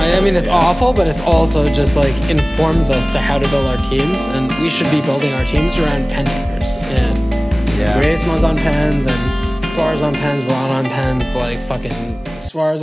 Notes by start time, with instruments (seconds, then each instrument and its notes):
Already playing: 808-style bass D1, tine electric piano F3 A3 C4, clean electric guitar G4, synth bell D5
0.10 snare
0.25 synth bell C5, ride
0.45 ride
0.60 synth bell F5, snare, ride, tambourine
0.80 kick
0.96 synth bell D5, kick, open hi-hat
1.15 snare, triangle
1.28 808-style bass A1, tine electric piano G3 A3, ride
1.34 tine electric piano C4 E4
1.51 ride
1.66 synth bell D5, ride
1.86 808-style bass A1, snare
2.02 snare, ride, tambourine
2.22 snare, triangle
2.37 clean electric guitar A4, kick, ride
2.57 snare
2.69 808-style bass F1, tine electric piano G3 A3, kick, ride
2.75 tine electric piano C4 E5
2.93 clean electric guitar F4, snare
3.08 ride
3.27 ride
3.43 clean electric guitar G4, snare, ride, tambourine
3.62 kick
3.79 kick, ride
3.98 clean electric guitar G4, snare, triangle
4.10 tine electric piano A3 A#3, synth bell D5, ride
4.14 808-style bass G1, tine electric piano C4
4.19 tine electric piano F4
4.33 triangle
4.49 clean electric guitar F4, synth bell D6, snare, ride
4.84 synth bell D5, snare, ride, tambourine
5.04 snare
5.19 clean electric guitar E4, synth bell C5, ride
5.39 kick
5.52 808-style bass D1, tine electric piano F3 A3, synth texture G4, synth bell D5, kick, ride
5.58 tine electric piano C4, clean electric guitar F4
5.75 snare
5.90 synth bell C5, ride
6.09 ride
6.26 synth bell F5, snare, ride, tambourine
6.45 kick
6.61 synth bell D5, kick, open hi-hat
6.80 snare, triangle
6.93 808-style bass A1, tine electric piano G3 A3, ride
6.99 tine electric piano C4 E4
7.16 ride
7.31 synth bell D5, ride
7.51 808-style bass A1, snare
7.67 snare, ride, tambourine
7.86 snare, triangle
8.02 clean electric guitar G4, kick, ride
8.22 snare
8.33 808-style bass F1, tine electric piano G3 A3, kick, ride
8.40 tine electric piano C4 E5
8.57 clean electric guitar E4, snare
8.73 ride
8.92 ride
9.08 clean electric guitar F4, snare, ride, tambourine
9.27 kick
9.43 kick, ride
9.63 clean electric guitar F4, snare, triangle
9.75 808-style bass G1, tine electric piano A3 A#3, synth bell D5, ride
9.81 tine electric piano C4 F4
9.98 triangle
10.14 clean electric guitar F4, snare, ride
10.48 synth bell A5, snare, ride, tambourine
10.69 snare
10.84 clean electric guitar G4, synth bell D5, ride
11.03 kick
11.16 808-style bass D1, tine electric piano F3 A3, synth bell D5, kick, ride
11.21 tine electric piano C4, clean electric guitar A4
11.40 snare
11.55 synth bell C5, ride
11.74 ride
11.90 synth bell F5, snare, ride, tambourine
12.09 kick
12.25 synth bell D5, snare, ride
12.44 kick, triangle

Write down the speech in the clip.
it I mean it's yeah. awful, but it's also just like informs us to how to build our teams, and we should be building our teams around pen takers. And you Yeah. know, Griezmann's on pens, and Suarez on pens, Ron on pens, like fucking Suarez